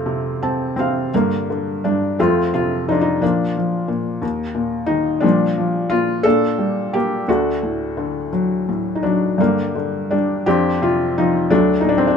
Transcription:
0.00 1.09 F2 medium
0.00 0.06 C3 soft
0.00 1.09 A3 soft
0.00 0.74 A4 soft
0.00 0.74 C5 medium
0.00 0.74 F5 medium
0.06 0.78 C3 soft
0.43 0.75 C4 soft
0.43 0.75 A5 medium
0.76 1.13 C3 soft
0.76 1.10 C4 medium
0.76 1.11 F5 medium
1.14 1.83 G2 soft
1.14 1.49 D3 soft
1.14 1.80 A#3 medium
1.50 2.17 D3 soft
1.84 2.18 G2 soft
1.84 2.16 D4 medium
2.19 2.87 F2 soft
2.19 3.18 A3 medium
2.19 3.18 C4 soft
2.19 2.52 F4 medium
2.54 3.20 C3 soft
2.54 2.89 F4 medium
2.88 3.21 F2 soft
2.88 3.00 D4 medium
2.88 2.95 D#4 medium
3.01 3.22 D#4 medium
3.21 3.87 A#2 soft
3.21 3.55 F3 soft
3.21 4.18 A#3 soft
3.21 4.19 D4 medium
3.57 4.21 F3 soft
3.88 4.21 A#2 soft
4.22 5.20 D#2 soft
4.55 5.21 A#2 soft
4.86 5.22 D#3 soft
4.86 5.23 D#4 medium
5.20 5.89 A#2 medium
5.20 5.56 F3 medium
5.20 6.20 G3 soft
5.20 5.92 D4 medium
5.58 6.23 F3 soft
5.90 6.24 A#2 soft
5.90 6.22 F4 medium
6.23 7.24 A#2 soft
6.23 7.23 D4 medium
6.23 6.94 A4 medium
6.58 7.25 G3 soft
6.93 7.27 A#3 soft
6.93 7.28 G4 medium
7.28 9.35 D2 soft
7.28 8.29 A3 soft
7.28 8.29 D4 soft
7.28 8.29 F#4 medium
7.63 8.67 A2 soft
7.97 9.35 D3 soft
8.33 9.03 F#3 soft
8.69 9.37 A2 soft
8.95 9.03 D#4 soft
9.03 9.38 F#3 soft
9.03 9.39 D4 medium
9.38 10.42 G2 soft
9.38 9.74 D3 soft
9.38 10.10 G3 soft
9.38 10.13 A#3 medium
9.75 10.44 D3 soft
10.11 10.46 G3 soft
10.11 10.44 D4 medium
10.46 11.47 F2 medium
10.46 11.47 C4 medium
10.46 11.47 D4 medium
10.46 10.83 G4 medium
10.82 11.48 C3 soft
10.82 11.14 F4 medium
11.18 11.50 F3 soft
11.18 11.48 D#4 medium
11.50 12.17 D2 soft
11.50 12.17 F#3 soft
11.50 12.17 A3 medium
11.50 11.80 D4 medium
11.81 12.17 A2 soft
11.81 11.90 D#4 medium
11.89 11.98 D4 medium
11.98 12.07 C4 medium
12.07 12.17 D4 medium

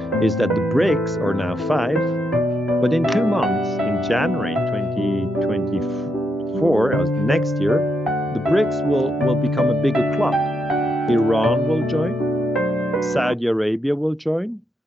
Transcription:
0.00 0.11 A2 soft
0.00 0.16 E3 soft
0.00 0.36 C4 soft
0.00 0.17 E4 soft
0.00 0.17 A4 soft
0.00 0.16 B4 medium
0.00 0.12 C5 medium
0.00 0.13 D5 medium
0.00 0.17 E5 medium
0.12 2.28 A2 soft
0.12 0.50 C5 medium
0.50 1.10 E3 soft
0.50 0.87 B4 medium
0.88 1.21 E4 soft
0.88 1.59 A4 medium
1.25 1.82 C4 soft
1.59 1.92 E4 soft
1.59 1.92 A4 soft
1.96 2.32 E3 soft
1.96 2.32 C5 medium
2.32 4.52 B2 soft
2.32 2.67 D5 medium
2.68 3.27 B3 soft
2.68 3.05 D5 medium
3.04 3.38 D4 soft
3.04 3.39 G4 soft
3.04 3.41 E5 medium
3.43 4.02 G3 soft
3.43 3.79 F#5 medium
3.79 4.13 D4 soft
3.79 4.14 G4 soft
3.79 4.54 E5 medium
4.18 4.81 B3 soft
4.56 6.89 B2 soft
4.56 5.35 E5 medium
4.97 5.59 G3 soft
5.35 5.71 D4 soft
5.35 5.71 G4 soft
5.35 6.13 D5 soft
5.75 6.38 B3 soft
6.13 6.49 D4 soft
6.13 6.50 G4 soft
6.54 6.93 G3 soft
6.92 9.16 D3 soft
6.92 7.29 C5 medium
7.30 7.68 D4 soft
7.30 7.69 C5 medium
7.69 8.04 D4 soft
7.69 8.04 F#4 soft
7.69 8.08 D5 medium
8.06 8.68 A3 soft
8.06 8.45 F#5 medium
8.45 8.79 D4 soft
8.45 8.80 F#4 soft
8.45 9.20 E5 medium
8.84 9.43 D4 soft
9.21 11.40 D3 soft
9.21 9.56 D5 medium
9.58 10.18 A3 soft
9.58 9.95 D5 medium
9.95 10.28 D4 soft
9.95 10.29 F#4 soft
9.95 10.32 E5 medium
10.32 10.69 D4 soft
10.32 10.69 G5 medium
10.70 11.03 D4 soft
10.70 11.03 F#4 soft
10.70 11.44 F#5 medium
11.08 11.44 A3 soft
11.44 13.34 B2 soft
11.44 12.55 D5 medium
11.82 12.40 A3 soft
12.20 12.52 D4 soft
12.20 12.52 F#4 soft
12.56 13.16 F#3 soft
12.56 12.93 C5 medium
12.93 13.29 D4 soft
12.93 13.29 F#4 soft
12.93 13.34 B4 medium

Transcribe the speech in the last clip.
is that the BRICS are now five, but in two months, in January 2024, as uh, next year, the BRICS will, will become a bigger club. Iran will join, Saudi Arabia will join,